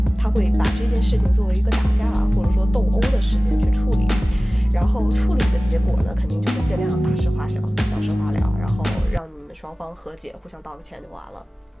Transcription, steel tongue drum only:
0, 0, Header, 1, 2, 480
1, 0, Start_track
1, 0, Tempo, 594059
1, 50, Time_signature, 4, 2, 24, 8
1, 7413, End_track
2, 0, Start_track
2, 0, Title_t, "Steel tongue drum"
2, 0, Program_c, 0, 114
2, 294, Note_on_c, 0, 56, 102
2, 428, Note_off_c, 0, 56, 0
2, 437, Note_on_c, 0, 63, 71
2, 522, Note_off_c, 0, 63, 0
2, 534, Note_on_c, 0, 56, 83
2, 668, Note_off_c, 0, 56, 0
2, 774, Note_on_c, 0, 54, 74
2, 908, Note_off_c, 0, 54, 0
2, 1494, Note_on_c, 0, 56, 99
2, 1628, Note_off_c, 0, 56, 0
2, 1636, Note_on_c, 0, 63, 72
2, 1722, Note_off_c, 0, 63, 0
2, 1731, Note_on_c, 0, 56, 79
2, 1867, Note_off_c, 0, 56, 0
2, 1971, Note_on_c, 0, 54, 89
2, 2107, Note_off_c, 0, 54, 0
2, 2689, Note_on_c, 0, 56, 92
2, 2826, Note_off_c, 0, 56, 0
2, 2836, Note_on_c, 0, 63, 77
2, 2922, Note_off_c, 0, 63, 0
2, 2932, Note_on_c, 0, 56, 82
2, 3067, Note_off_c, 0, 56, 0
2, 3170, Note_on_c, 0, 54, 76
2, 3307, Note_off_c, 0, 54, 0
2, 3893, Note_on_c, 0, 56, 99
2, 4028, Note_off_c, 0, 56, 0
2, 4034, Note_on_c, 0, 63, 72
2, 4121, Note_off_c, 0, 63, 0
2, 4131, Note_on_c, 0, 56, 76
2, 4267, Note_off_c, 0, 56, 0
2, 4370, Note_on_c, 0, 54, 85
2, 4507, Note_off_c, 0, 54, 0
2, 5232, Note_on_c, 0, 59, 78
2, 5320, Note_off_c, 0, 59, 0
2, 5329, Note_on_c, 0, 51, 95
2, 5458, Note_off_c, 0, 51, 0
2, 5474, Note_on_c, 0, 66, 72
2, 5529, Note_off_c, 0, 66, 0
2, 5572, Note_on_c, 0, 54, 78
2, 5707, Note_off_c, 0, 54, 0
2, 5715, Note_on_c, 0, 56, 71
2, 5806, Note_off_c, 0, 56, 0
2, 6291, Note_on_c, 0, 56, 99
2, 6427, Note_off_c, 0, 56, 0
2, 6436, Note_on_c, 0, 63, 77
2, 6522, Note_off_c, 0, 63, 0
2, 6533, Note_on_c, 0, 56, 68
2, 6668, Note_off_c, 0, 56, 0
2, 6772, Note_on_c, 0, 54, 82
2, 6907, Note_off_c, 0, 54, 0
2, 7413, End_track
0, 0, End_of_file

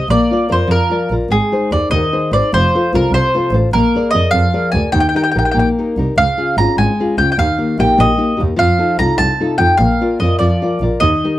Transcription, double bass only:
0, 0, Header, 1, 2, 480
1, 0, Start_track
1, 0, Tempo, 403497
1, 98, Time_signature, 6, 3, 24, 8
1, 5378, Tempo, 410959
1, 7778, Tempo, 400802
1, 11618, Tempo, 411805
1, 13482, End_track
2, 0, Start_track
2, 0, Title_t, "Double bass"
2, 0, Program_c, 0, 43
2, 106, Note_on_c, 0, 34, 83
2, 201, Note_off_c, 0, 34, 0
2, 589, Note_on_c, 0, 41, 72
2, 685, Note_off_c, 0, 41, 0
2, 810, Note_on_c, 0, 41, 77
2, 905, Note_off_c, 0, 41, 0
2, 1313, Note_on_c, 0, 34, 61
2, 1408, Note_off_c, 0, 34, 0
2, 1541, Note_on_c, 0, 32, 82
2, 1636, Note_off_c, 0, 32, 0
2, 2044, Note_on_c, 0, 39, 69
2, 2139, Note_off_c, 0, 39, 0
2, 2269, Note_on_c, 0, 39, 82
2, 2364, Note_off_c, 0, 39, 0
2, 2765, Note_on_c, 0, 32, 70
2, 2860, Note_off_c, 0, 32, 0
2, 3014, Note_on_c, 0, 29, 92
2, 3110, Note_off_c, 0, 29, 0
2, 3493, Note_on_c, 0, 36, 77
2, 3588, Note_off_c, 0, 36, 0
2, 3701, Note_on_c, 0, 36, 88
2, 3796, Note_off_c, 0, 36, 0
2, 4179, Note_on_c, 0, 33, 86
2, 4274, Note_off_c, 0, 33, 0
2, 4427, Note_on_c, 0, 34, 82
2, 4522, Note_off_c, 0, 34, 0
2, 4916, Note_on_c, 0, 41, 75
2, 5011, Note_off_c, 0, 41, 0
2, 5139, Note_on_c, 0, 41, 99
2, 5234, Note_off_c, 0, 41, 0
2, 5632, Note_on_c, 0, 38, 75
2, 5725, Note_off_c, 0, 38, 0
2, 5861, Note_on_c, 0, 39, 96
2, 5955, Note_off_c, 0, 39, 0
2, 6360, Note_on_c, 0, 34, 73
2, 6454, Note_off_c, 0, 34, 0
2, 6590, Note_on_c, 0, 34, 74
2, 6684, Note_off_c, 0, 34, 0
2, 7069, Note_on_c, 0, 36, 67
2, 7163, Note_off_c, 0, 36, 0
2, 7300, Note_on_c, 0, 37, 84
2, 7393, Note_off_c, 0, 37, 0
2, 7777, Note_on_c, 0, 32, 75
2, 7872, Note_off_c, 0, 32, 0
2, 8018, Note_on_c, 0, 32, 82
2, 8114, Note_off_c, 0, 32, 0
2, 8506, Note_on_c, 0, 37, 67
2, 8602, Note_off_c, 0, 37, 0
2, 8736, Note_on_c, 0, 39, 88
2, 8831, Note_off_c, 0, 39, 0
2, 9229, Note_on_c, 0, 34, 69
2, 9325, Note_off_c, 0, 34, 0
2, 9475, Note_on_c, 0, 34, 93
2, 9571, Note_off_c, 0, 34, 0
2, 9969, Note_on_c, 0, 39, 82
2, 10065, Note_off_c, 0, 39, 0
2, 10186, Note_on_c, 0, 41, 86
2, 10282, Note_off_c, 0, 41, 0
2, 10669, Note_on_c, 0, 36, 77
2, 10765, Note_off_c, 0, 36, 0
2, 10898, Note_on_c, 0, 36, 90
2, 10994, Note_off_c, 0, 36, 0
2, 11383, Note_on_c, 0, 41, 79
2, 11479, Note_off_c, 0, 41, 0
2, 11632, Note_on_c, 0, 34, 92
2, 11725, Note_off_c, 0, 34, 0
2, 12104, Note_on_c, 0, 41, 80
2, 12197, Note_off_c, 0, 41, 0
2, 12335, Note_on_c, 0, 41, 80
2, 12429, Note_off_c, 0, 41, 0
2, 12807, Note_on_c, 0, 34, 73
2, 12900, Note_off_c, 0, 34, 0
2, 13054, Note_on_c, 0, 39, 90
2, 13147, Note_off_c, 0, 39, 0
2, 13482, End_track
0, 0, End_of_file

